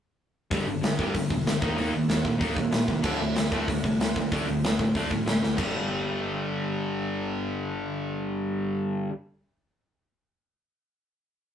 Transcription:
0.51 G1 G2 D3 G3, kick, open hi-hat
0.67 G1 G2 D3
0.82 G1 G2 D3, snare, open hi-hat
0.98 G1 G2 D3 G3, kick
1.14 G1 G2 D3, kick, open hi-hat
1.30 E1 G2 D3, kick
1.45 G1 G2 D3, snare, open hi-hat
1.61 D#2 D#3 A#3 D#4, kick
1.77 D#2 D#3 A#3 D#4, open hi-hat
1.93 D#2 D#3 A#3
2.08 D#2 D#3 A#3, snare, open hi-hat
2.25 A#2 D#3 A#3, kick
2.39 D#2 D#3 A#3 D#4, kick, open hi-hat
2.55 A#2 D#3 A#3, kick
2.71 A#2 D#3 A#3, snare, open hi-hat
2.88 C2 D#3 A#3, kick
3.02 D2 D3 A3 D4, kick, crash
3.19 D2 D3 A3
3.35 D2 D3 A3, snare, open hi-hat
3.51 D2 D3 A3 D4, kick
3.68 D2 D3 A3, kick, open hi-hat
3.84 C2 D3 A3, kick
3.99 D2 D3 A3, snare, open hi-hat
4.16 D2 D3 A3, kick
4.32 D2 D3 A3 D4, kick, open hi-hat
4.47 D2 D3 A3
4.62 D2 D3 A3, snare, open hi-hat
4.79 A2 D3 A3, kick
4.94 D2 D3 A3 D4, kick, open hi-hat
5.11 A2 D3 A3, kick
5.26 A2 D3 A3, snare, open hi-hat
5.42 D2 D3 A3, snare
5.56 G1 G2 D3, kick, crash
5.61 G3

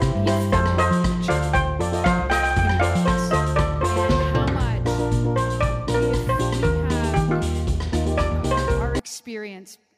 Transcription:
Already playing: E4 G4 C5
0.02 C3, kick, cross-stick, closed hi-hat
0.15 G2
0.26 E4 G4 C5, cross-stick, closed hi-hat
0.40 closed hi-hat
0.52 F2 A4 C5, kick, closed hi-hat
0.66 cross-stick
0.77 F4 A4 C5 D#5, closed hi-hat
0.91 F3, closed hi-hat
1.04 kick, cross-stick, closed hi-hat
1.28 D2 F4 A4 C5 D5 F5, closed hi-hat
1.42 closed hi-hat
1.54 C5 G5, kick, closed hi-hat
1.79 F2 F4 A4 D5, closed hi-hat
1.92 F4 A4 D#5, closed hi-hat
2.04 F3 C5 F5, kick, cross-stick, closed hi-hat
2.19 C2
2.30 F4 A4 D#5 G5, cross-stick, closed hi-hat
2.36 G5
2.43 G5, closed hi-hat
2.51 G5
2.56 F2 G5, kick, closed hi-hat
2.67 G5, cross-stick
2.80 F4 A4 C5 D5 F5, closed hi-hat
2.95 F3, closed hi-hat
3.05 A4 C5, kick, cross-stick, closed hi-hat
3.31 D2 F4 A4 C5 D#5, closed hi-hat
3.46 closed hi-hat
3.56 A4 D5, kick, cross-stick, closed hi-hat
3.81 F2 F4 A4 C5, closed hi-hat
3.89 C5
3.96 F4 A4 C5, closed hi-hat
4.05 C5
4.09 D2 C5, kick, snare
4.20 C5
4.34 C2 F4 A4 D5, mid tom
4.47 floor tom
4.60 A#1, kick, closed hi-hat
4.85 D4 F4 A#4, cross-stick, closed hi-hat
4.98 D4 F4 A#4, closed hi-hat
5.11 A#2, kick, closed hi-hat
5.24 D4 F4 A#4
5.36 A#1 C5, closed hi-hat
5.50 closed hi-hat
5.61 D5, kick, closed hi-hat
5.87 A#1 D4 F4 A#4, cross-stick, closed hi-hat
5.94 A#4
6.01 D4 F4 A#4, closed hi-hat
6.13 kick, cross-stick, closed hi-hat
6.27 A#1 C5
6.39 A#1 D4 F4 G4, closed hi-hat
6.52 cross-stick, closed hi-hat
6.63 D#2 A#4, kick, closed hi-hat
6.90 A#3 D#4 G4, cross-stick, closed hi-hat
7.03 A#3 D#4 G4, closed hi-hat
7.14 D#3 G4, kick, closed hi-hat
7.28 A#3 D#4 F4 G4
7.41 D#2, closed hi-hat
7.55 closed hi-hat
7.67 kick, closed hi-hat
7.80 cross-stick
7.92 D#2 A#3 D#4 F4, cross-stick, closed hi-hat
8.06 A#3 D#4 G4, closed hi-hat
8.18 D5, kick, cross-stick, closed hi-hat
8.31 D#2
8.43 C2 A#3 D#4 G4, closed hi-hat
8.51 C5
8.57 cross-stick, closed hi-hat
8.68 C2 A#4, kick, closed hi-hat
8.95 C4 D#4 G4, cross-stick, closed hi-hat

